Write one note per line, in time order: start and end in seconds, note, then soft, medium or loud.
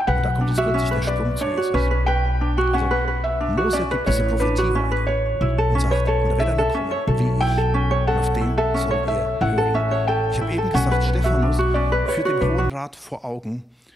0.07 1.35 B1 medium
0.07 0.39 B4 medium
0.07 0.59 F#5 loud
0.41 0.56 D4 medium
0.58 0.73 F#4 loud
0.58 1.09 E5 loud
0.74 0.89 C#4 loud
0.91 1.06 B4 medium
1.07 1.39 B4 medium
1.07 1.42 D5 medium
1.41 1.56 D4 medium
1.41 1.75 C#5 medium
1.57 1.73 F#4 loud
1.74 4.01 B1 loud
1.74 1.89 C#4 loud
1.74 2.09 B4 medium
1.91 2.06 B4 medium
2.06 2.39 B4 medium
2.06 2.76 G5 loud
2.41 2.56 D4 medium
2.58 2.73 F#4 loud
2.73 2.89 C#4 loud
2.73 3.20 F#5 loud
2.91 3.06 B4 loud
3.08 3.39 B4 medium
3.24 3.76 E5 medium
3.41 3.56 D4 medium
3.57 3.73 F#4 loud
3.73 3.89 C#4 medium
3.73 3.81 D5 medium
3.91 4.06 B4 loud
4.06 5.34 A1 loud
4.06 4.39 B4 medium
4.06 4.41 C#5 loud
4.40 4.56 D4 medium
4.40 5.09 B4 medium
4.58 4.73 F#4 loud
4.75 4.90 C#4 loud
4.91 5.06 B4 loud
5.07 5.40 B4 medium
5.07 5.93 C#5 medium
5.41 6.68 B1 loud
5.41 5.56 E4 medium
5.58 5.73 A4 loud
5.75 5.90 C#4 loud
5.91 6.06 B4 medium
5.91 6.06 C#5 loud
6.07 6.39 A4 medium
6.07 6.38 C#5 medium
6.40 6.56 E4 medium
6.40 7.43 E5 loud
6.58 6.73 A4 loud
6.75 6.89 C#4 loud
6.91 7.06 C#5 loud
7.07 9.34 B1 loud
7.07 7.39 A4 medium
7.41 7.56 E4 medium
7.41 8.03 G5 loud
7.58 7.73 A4 medium
7.74 7.89 C#4 loud
7.91 8.06 C#5 loud
8.07 8.39 A4 medium
8.07 8.59 F#5 medium
8.41 8.56 E4 medium
8.58 8.73 A4 loud
8.58 9.06 E5 loud
8.74 8.89 C#4 medium
8.91 9.06 C#5 loud
9.07 9.39 A4 medium
9.07 9.39 E5 loud
9.41 10.68 A1 loud
9.41 9.56 E4 medium
9.41 9.72 F#5 loud
9.58 9.73 A4 loud
9.74 9.89 C#4 loud
9.74 10.09 E5 loud
9.91 10.06 C#5 loud
10.08 10.40 A4 medium
10.08 10.70 G5 medium
10.41 10.56 E4 medium
10.58 10.73 A4 loud
10.74 12.01 B1 loud
10.74 10.89 C#4 loud
10.74 11.26 F#5 loud
10.91 11.06 B4 loud
11.08 11.23 B4 medium
11.24 11.40 F#4 medium
11.24 11.76 E5 medium
11.42 11.57 D4 medium
11.59 11.73 F#4 loud
11.74 11.90 C#4 medium
11.74 12.05 D5 medium
11.92 12.06 B4 loud
12.08 12.23 B4 medium
12.08 12.42 C#5 medium
12.25 12.40 F#4 loud
12.41 12.70 B1 medium
12.41 12.56 D4 medium
12.41 12.70 B4 medium
12.58 12.70 F#4 loud